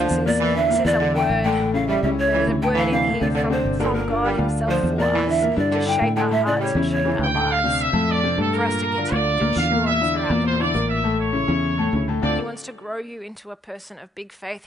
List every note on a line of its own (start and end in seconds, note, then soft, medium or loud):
0.00 0.20 D3 medium
0.00 0.19 F3 medium
0.00 0.20 D4 medium
0.00 0.20 F4 medium
0.00 0.24 C5 loud
0.11 0.79 E2 loud
0.26 0.50 A#2 medium
0.26 0.50 A#3 medium
0.26 0.50 A#4 medium
0.26 0.54 D5 loud
0.40 0.74 E3 loud
0.55 0.67 D3 medium
0.55 0.67 D4 medium
0.55 0.67 E4 medium
0.55 0.87 E5 loud
0.69 0.81 A#2 medium
0.69 0.82 A#3 medium
0.69 0.82 A#4 medium
0.85 1.26 E2 loud
0.85 1.09 D3 medium
0.85 1.09 D4 medium
0.85 1.09 E4 medium
0.85 1.16 D5 loud
1.00 1.23 D3 medium
1.14 1.38 D3 medium
1.14 1.38 D4 medium
1.14 1.39 E4 medium
1.14 1.43 G5 loud
1.29 1.97 A1 loud
1.43 1.56 A2 medium
1.43 1.67 D3 medium
1.43 1.56 A3 medium
1.43 1.56 A4 medium
1.43 1.71 G5 loud
1.60 1.71 A2 medium
1.60 1.71 A3 medium
1.60 1.72 A4 medium
1.74 1.98 C#3 medium
1.74 1.98 C#4 medium
1.74 1.98 E4 medium
1.74 1.88 F5 loud
1.88 2.11 G3 medium
1.88 2.02 E5 medium
2.03 2.44 C#2 loud
2.03 2.28 C#3 medium
2.03 2.28 C#4 medium
2.03 2.28 E4 medium
2.03 2.09 E5 medium
2.19 2.45 C#5 loud
2.33 2.57 C#3 medium
2.33 2.56 E3 medium
2.33 2.57 C#4 medium
2.33 2.58 E4 medium
2.47 3.15 D2 loud
2.62 2.86 A2 medium
2.62 2.86 A3 medium
2.62 2.87 A4 medium
2.62 2.68 G5 loud
2.75 3.09 E3 medium
2.75 2.90 F5 loud
2.92 3.04 C3 medium
2.92 3.04 C4 medium
2.92 3.04 D4 medium
2.92 3.19 F5 loud
3.07 3.19 A2 medium
3.07 3.19 A3 medium
3.07 3.19 A4 medium
3.21 3.62 D2 loud
3.21 3.45 C3 medium
3.21 3.45 C4 medium
3.21 3.45 D4 medium
3.21 3.28 D5 medium
3.34 3.57 D3 medium
3.34 3.42 D5 loud
3.50 3.74 C3 medium
3.50 3.74 C4 medium
3.50 3.75 D4 medium
3.50 3.83 C5 medium
3.65 4.33 G1 loud
3.79 3.91 A#2 medium
3.79 4.03 D3 medium
3.79 3.92 A#3 medium
3.79 3.96 A4 medium
3.79 3.92 A#4 loud
3.94 4.06 A#2 medium
3.94 4.06 A#3 loud
3.94 4.39 A#4 medium
3.94 4.07 A#4 medium
4.08 4.32 D3 medium
4.08 4.33 D4 medium
4.08 4.33 F4 medium
4.24 4.47 G3 medium
4.37 4.80 D2 loud
4.37 4.62 D3 medium
4.37 4.62 D4 medium
4.37 4.63 F4 medium
4.67 4.92 D3 medium
4.67 4.91 F3 medium
4.67 4.92 D4 medium
4.67 4.92 F4 medium
4.67 4.97 C5 loud
4.83 5.51 E2 loud
4.98 5.22 A#2 medium
4.98 5.22 A#3 medium
4.98 5.22 A#4 loud
4.98 5.31 D5 loud
5.13 5.46 E3 medium
5.27 5.39 D3 medium
5.27 5.39 D4 medium
5.27 5.40 E4 medium
5.27 5.57 E5 loud
5.42 5.54 A#2 medium
5.42 5.54 A#3 medium
5.42 5.54 A#4 medium
5.56 5.98 G2 loud
5.56 5.81 D3 medium
5.56 5.81 D4 medium
5.56 5.81 E4 medium
5.56 5.85 D5 loud
5.71 5.94 D3 medium
5.85 6.10 D3 medium
5.85 6.10 D4 medium
5.85 6.11 E4 medium
5.85 6.14 G5 loud
6.01 6.69 A2 medium
6.16 6.28 A2 medium
6.16 6.39 D3 medium
6.16 6.28 A3 medium
6.16 6.28 A4 medium
6.16 6.22 G5 medium
6.31 6.43 A2 medium
6.31 6.43 A3 loud
6.31 6.43 A4 loud
6.31 6.45 E5 loud
6.46 6.70 C#3 medium
6.46 6.70 C#4 medium
6.46 6.70 E4 medium
6.46 6.63 D5 medium
6.60 6.83 G3 medium
6.60 6.90 C#5 medium
6.75 7.16 E2 loud
6.75 6.99 C#3 medium
6.75 7.00 C#4 medium
6.75 7.00 E4 medium
6.90 7.31 C#5 loud
7.04 7.28 C#3 medium
7.04 7.28 E3 medium
7.04 7.29 C#4 medium
7.04 7.29 E4 medium
7.19 7.87 D2 medium
7.19 7.48 G5 loud
7.35 7.46 A2 loud
7.35 7.47 A3 medium
7.35 7.47 A4 medium
7.51 7.79 F5 loud
7.64 7.88 C3 medium
7.64 7.88 C4 medium
7.64 7.88 D4 medium
7.81 8.09 E5 loud
7.93 8.34 F2 loud
7.93 8.17 A2 loud
7.93 8.17 A3 loud
7.93 8.18 A4 loud
8.09 8.38 D5 loud
8.23 8.35 C3 medium
8.23 8.35 C4 medium
8.23 8.35 D4 medium
8.38 9.06 G2 loud
8.38 8.62 A2 medium
8.38 8.62 A3 medium
8.38 8.62 A4 medium
8.38 8.52 A4 medium
8.54 9.12 A#4 loud
8.67 8.92 A#2 medium
8.67 8.92 A#3 loud
8.67 8.92 A#4 medium
8.97 9.09 D3 medium
8.97 9.10 D4 medium
8.97 9.10 F4 medium
9.11 9.39 D2 loud
9.11 9.36 D3 medium
9.11 9.36 D4 medium
9.11 9.36 F4 medium
9.11 9.56 D5 loud
9.41 9.55 D2 medium
9.41 9.53 A#2 medium
9.41 9.53 A#3 medium
9.41 9.53 A#4 loud
9.56 10.24 E2 loud
9.56 9.68 D3 medium
9.56 9.68 D4 medium
9.56 9.68 F4 medium
9.56 9.84 F5 loud
9.71 9.95 A#2 medium
9.71 9.95 A#3 medium
9.71 9.96 A#4 medium
9.86 10.13 E5 loud
10.01 10.25 D3 medium
10.01 10.25 D4 medium
10.01 10.25 E4 medium
10.15 10.43 D5 loud
10.30 10.71 E2 loud
10.30 10.54 A#2 loud
10.30 10.54 A#3 loud
10.30 10.54 A#4 loud
10.45 10.59 C5 loud
10.59 10.72 D3 medium
10.59 10.72 D4 medium
10.59 10.72 E4 medium
10.59 10.89 D5 loud
10.74 11.43 A1 loud
10.74 10.99 A#2 medium
10.74 10.99 A#3 medium
10.74 10.99 A#4 medium
10.88 11.16 E5 medium
11.04 11.28 A2 medium
11.04 11.28 A3 medium
11.04 11.28 A4 medium
11.20 12.04 C#5 medium
11.33 11.45 C#3 medium
11.33 11.45 C#4 medium
11.33 11.45 E4 medium
11.47 11.90 E2 loud
11.47 11.72 C#3 medium
11.47 11.73 C#4 medium
11.47 11.73 E4 medium
11.78 11.90 A2 medium
11.78 11.90 A3 medium
11.78 11.91 A4 loud
11.93 12.19 D2 loud
11.93 12.05 C#3 medium
11.93 12.05 C#4 medium
11.93 12.05 E4 medium
12.08 12.20 A2 medium
12.08 12.20 A3 medium
12.08 12.21 A4 medium
12.22 12.36 D2 loud
12.22 12.36 D3 loud
12.22 12.36 A3 medium
12.22 12.36 C4 medium
12.22 12.36 D4 medium
12.22 12.37 F4 medium
12.22 12.36 A4 loud
12.22 12.37 D5 medium